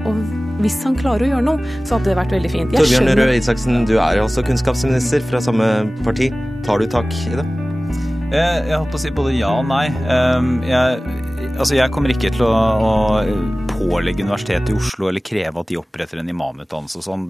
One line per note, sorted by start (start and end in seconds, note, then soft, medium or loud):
0.00 0.76 E2 medium
0.00 1.90 E3 medium
0.00 0.31 B3 medium
0.00 0.62 D4 medium
0.00 1.57 G4 medium
0.32 0.94 B3 medium
0.63 1.26 D4 medium
0.95 1.86 C#2 medium
0.95 2.21 B3 soft
1.27 1.96 D4 medium
1.58 1.90 G4 medium
1.90 2.35 B1 loud
1.90 4.41 B2 medium
1.90 4.10 F#4 medium
2.22 2.83 A3 medium
2.38 2.82 C#2 medium
2.53 3.16 D#4 medium
2.84 4.07 F#1 loud
2.84 3.47 A3 medium
3.16 3.32 C#4 medium
3.32 3.78 D#4 soft
3.48 4.49 A3 medium
3.79 4.49 D#4 medium
4.11 4.41 A1 medium
4.11 4.43 F#4 medium
4.42 4.87 B1 medium
4.42 6.95 B2 medium
4.42 6.62 F#4 medium
4.73 5.37 B3 medium
4.90 5.81 B1 loud
5.05 5.68 D4 medium
5.37 6.00 B3 medium
5.68 6.31 D4 medium
6.00 6.91 G1 medium
6.00 7.26 B3 soft
6.32 7.58 D4 medium
6.64 6.95 F#4 medium
6.95 7.44 E2 medium
6.95 9.47 E3 medium
6.95 9.15 G4 medium
7.27 7.89 B3 medium
7.43 7.88 G2 medium
7.58 8.21 D4 medium
7.90 9.12 B1 medium
7.90 8.53 B3 medium
8.21 8.85 D4 medium
8.53 9.79 B3 medium
8.85 10.12 D4 medium
9.16 9.46 D2 medium
9.16 9.48 G4 medium
9.48 9.93 E2 medium
9.48 12.00 E3 medium
9.48 11.68 G4 medium
9.80 10.43 B3 soft
9.95 10.86 E2 loud
10.12 10.73 D4 medium
10.43 11.05 B3 medium
10.74 11.36 D4 medium
11.06 11.97 C#2 medium
11.06 12.32 B3 medium
11.38 12.07 D4 medium
11.70 12.01 G4 medium
12.00 12.46 B1 medium
12.00 14.52 B2 medium
12.00 14.21 F#4 medium
12.32 12.94 A3 medium
12.48 12.93 C#2 loud
12.64 12.80 C#4 medium
12.80 13.26 D#4 medium
12.95 14.18 F#1 medium
12.95 13.57 A3 medium
13.27 13.89 D#4 medium
13.58 14.59 A3 medium
13.90 14.60 D#4 medium
14.22 14.52 A1 medium
14.22 14.54 F#4 medium
14.53 14.90 B1 medium
14.53 14.90 B2 medium
14.53 14.90 F#4 medium
14.86 14.90 B3 medium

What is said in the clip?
og hvis han klarer å gjøre noe, så hadde det vært veldig fint. Jeg Torbjørn Røe Isaksen, du er jo også kunnskapsminister fra samme parti. Tar du tak i det? Eh, Jeg holdt på å si både ja og nei. Eh, Jeg, altså jeg kommer ikke til å, å pålegge Universitetet i Oslo eller kreve at de oppretter en imamutdannelse og sånn.